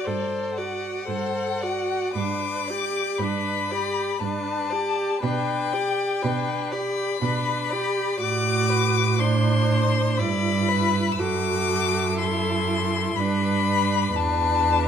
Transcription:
0.00 0.57 D5 soft
0.05 0.94 G2 soft
0.05 0.60 A4 soft
0.05 0.59 C5 soft
0.57 1.08 F#4 soft
0.57 1.07 D5 soft
0.57 2.13 F#5 medium
1.08 2.01 G2 soft
1.08 1.64 A4 soft
1.08 1.63 C5 soft
1.61 2.16 F#4 soft
1.61 2.15 D5 soft
2.15 3.05 G2 medium
2.15 2.71 D4 soft
2.15 2.69 B4 soft
2.15 3.20 D6 medium
2.68 3.23 G4 soft
2.68 3.20 D5 soft
3.18 4.07 G2 medium
3.18 3.74 D4 soft
3.18 3.72 B4 soft
3.18 4.22 B5 medium
3.71 4.22 G4 soft
3.71 4.21 D5 soft
4.20 5.08 G2 medium
4.20 4.74 D4 soft
4.20 4.72 B4 soft
4.20 5.24 A5 medium
4.71 5.23 G4 soft
4.71 5.20 D5 soft
5.21 6.09 B2 medium
5.21 5.75 D4 soft
5.21 5.74 B4 soft
5.21 6.72 G5 medium
5.73 6.24 G4 soft
5.73 6.24 D5 soft
6.22 7.08 B2 medium
6.22 6.74 D4 soft
6.22 6.73 B4 soft
6.72 7.22 G4 soft
6.72 7.20 D5 soft
6.72 8.19 B5 medium
7.21 8.07 B2 medium
7.21 7.75 D4 soft
7.21 7.72 B4 soft
7.70 8.21 G4 medium
7.70 8.19 D5 soft
8.20 10.21 A2 medium
8.20 9.20 F#4 soft
8.20 8.71 D5 medium
8.20 9.21 D6 medium
8.70 9.20 B4 medium
9.19 10.20 D4 medium
9.19 10.21 C5 medium
9.19 10.19 C6 medium
10.17 11.18 G2 medium
10.17 11.20 E4 soft
10.17 10.70 D5 medium
10.17 11.13 B5 medium
10.68 11.20 B4 medium
11.12 11.20 E6 medium
11.18 13.13 F#2 medium
11.18 12.18 F#4 medium
11.18 13.17 A4 soft
11.18 12.18 D6 medium
12.18 13.21 E4 soft
12.18 13.18 C6 medium
13.17 14.15 G2 medium
13.17 14.16 D4 soft
13.17 14.15 B4 medium
13.17 14.17 B5 medium
14.16 14.88 E2 medium
14.16 14.88 D4 soft
14.16 14.88 B4 soft
14.16 14.88 A5 medium

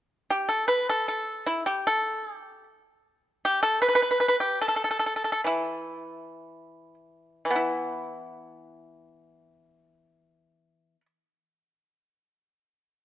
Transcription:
0.30 0.48 G4 medium
0.49 0.67 A4 medium
0.68 0.87 B4 medium
0.89 1.07 A4 medium
1.08 1.45 A4 medium
1.46 1.66 E4 medium
1.66 1.86 G4 medium
1.87 2.36 A4 medium
2.36 2.63 G4 medium
3.45 3.62 G4 medium
3.63 3.81 A4 medium
3.82 3.87 B4 medium
3.88 3.94 B4 medium
3.95 4.01 B4 medium
4.02 4.10 B4 medium
4.11 4.19 B4 medium
4.20 4.27 B4 medium
4.28 4.35 B4 medium
4.40 4.60 G4 medium
4.62 4.67 A4 medium
4.68 4.75 A4 medium
4.76 4.83 A4 medium
4.84 4.89 A4 soft
4.91 4.98 A4 soft
4.99 5.05 A4 soft
5.06 5.15 A4 soft
5.16 5.23 A4 soft
5.24 5.31 A4 soft
5.32 5.40 A4 soft
5.44 7.44 E3 soft
5.44 6.94 E4 medium
7.45 10.95 E3 soft
7.50 11.00 B3 soft
7.55 11.05 E4 soft

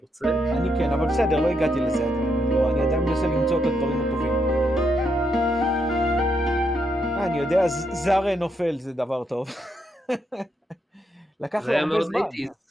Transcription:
0.23 4.74 C2 medium
0.23 0.51 A#3 medium
0.23 0.53 D#5 loud
0.51 0.79 C4 medium
0.51 1.10 F5 loud
0.81 1.08 D#4 medium
1.08 1.36 G4 medium
1.08 1.36 G5 loud
1.37 1.53 D#4 medium
1.37 1.95 D#5 loud
1.66 1.93 C4 medium
1.93 2.21 A#3 medium
1.93 2.23 D5 medium
2.21 2.49 C4 medium
2.21 3.92 C5 loud
2.51 2.78 D#4 medium
2.79 3.06 G4 medium
3.07 3.23 D#4 medium
3.36 3.63 C4 medium
3.64 3.91 A#3 medium
3.92 4.19 C4 medium
3.92 4.78 C5 medium
4.20 4.47 D#4 medium
4.48 4.75 G4 medium
4.77 9.27 C2 medium
4.77 4.93 F4 loud
4.77 4.99 D#5 loud
4.98 5.06 G5 medium
5.05 5.32 D#4 medium
5.05 5.62 F5 loud
5.33 5.60 A#3 medium
5.61 5.89 D#4 medium
5.61 5.89 G5 loud
5.89 6.17 F4 medium
5.89 6.20 F5 loud
6.18 6.45 A#4 medium
6.18 6.76 G5 loud
6.46 6.63 F4 loud
6.75 7.02 D#4 medium
6.75 9.01 F5 loud
7.03 7.30 A#3 medium
7.31 7.58 D#4 medium
7.60 7.87 F4 medium
7.88 8.15 A#4 medium
8.16 8.32 F4 loud
8.45 8.72 A#4 medium
8.73 9.00 A#3 medium
9.01 9.18 A#3 medium

